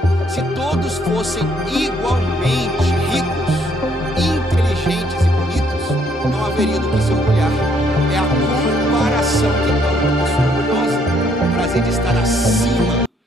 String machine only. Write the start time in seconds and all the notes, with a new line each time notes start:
Already playing: F4 G5
0.12 D#5
0.19 C5
0.88 A5
5.55 D4
5.72 A4
6.23 F5
11.07 A#3
11.23 A#4 D5
11.98 G5